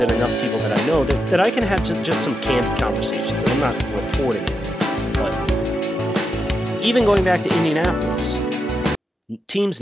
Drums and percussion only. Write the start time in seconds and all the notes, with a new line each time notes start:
0.09 kick, crash
0.26 closed hi-hat
0.43 closed hi-hat
0.60 closed hi-hat
0.76 snare, clap, tambourine
0.93 closed hi-hat
1.10 kick, closed hi-hat
1.27 closed hi-hat
1.44 closed hi-hat
1.61 closed hi-hat
1.78 kick, closed hi-hat
1.95 closed hi-hat
2.11 snare, clap, tambourine
2.28 closed hi-hat
2.46 closed hi-hat
2.62 closed hi-hat
2.79 kick, closed hi-hat
2.96 closed hi-hat
3.13 closed hi-hat
3.30 closed hi-hat
3.46 snare, clap, tambourine
3.63 closed hi-hat
3.80 kick, closed hi-hat
3.97 closed hi-hat
4.14 kick, closed hi-hat
4.31 closed hi-hat
4.47 kick, closed hi-hat
4.64 closed hi-hat
4.81 snare, clap, tambourine
4.98 closed hi-hat
5.15 kick, closed hi-hat
5.32 closed hi-hat
5.49 kick, closed hi-hat
5.65 closed hi-hat
5.82 closed hi-hat
6.00 closed hi-hat
6.16 snare, clap, tambourine
6.33 closed hi-hat
6.50 kick, closed hi-hat
6.66 closed hi-hat
6.84 closed hi-hat
7.00 closed hi-hat
7.17 kick, closed hi-hat
7.34 closed hi-hat
7.51 snare, clap, tambourine
7.68 closed hi-hat
7.85 kick, closed hi-hat
8.02 closed hi-hat
8.18 closed hi-hat
8.35 closed hi-hat
8.52 closed hi-hat
8.69 closed hi-hat
8.85 snare, clap, tambourine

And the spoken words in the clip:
and enough people that I know that, that I can have just, just some candid conversations. And I'm not reporting anything here. But even going back to Indianapolis, teams